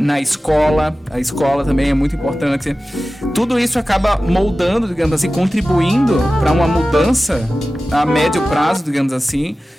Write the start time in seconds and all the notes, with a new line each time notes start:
0.47 G#1
0.65 F#3 B3 C#4 A#4
0.76 D#2
1.04 B1
1.31 F#3 B3 C#4 D#4
1.61 G1 F3 B3 E4 A4
2.18 B1 F3 B3 E4 B4
2.75 G#1
2.93 F#3 B3 C#4 A#4
3.21 A1 F#3 B3 C#4 F#4
3.33 B1
3.90 G1
4.18 F3 B3 E4 A4
4.48 B1
4.93 F1
5.04 F#1, kick, open hi-hat
5.22 F#3 C#4 F4 A#4
5.33 closed hi-hat
5.51 muted upright bass stroke, open hi-hat
5.61 C#2 F3 F4, kick, open hi-hat
5.90 G#3 G#4, closed hi-hat
6.07 F#3 G3 C#4 E4 F#4 B4, open hi-hat
6.18 C#2 G3 G4, kick, open hi-hat
6.27 A3 A4
6.37 G3 G4
6.45 F#3 G3 C#4 E4 B4, closed hi-hat
6.50 F#4
6.64 G2 A3 A4, open hi-hat
6.75 C2 A#3 A#4, kick, open hi-hat
6.92 E3 C4 D4 C5 D5
7.04 closed hi-hat
7.22 muted upright bass stroke, open hi-hat
7.32 B1, kick, open hi-hat
7.49 D3 B3 C#4 A4
7.60 A1, closed hi-hat
7.79 open hi-hat
7.89 D2, kick, open hi-hat
8.06 D3 B3 C#4 G#4 B4
8.18 A3 A4, closed hi-hat
8.35 F#2 G3 G4, open hi-hat
8.46 F2 G#3 G#4, kick, open hi-hat
8.63 A#3 A#4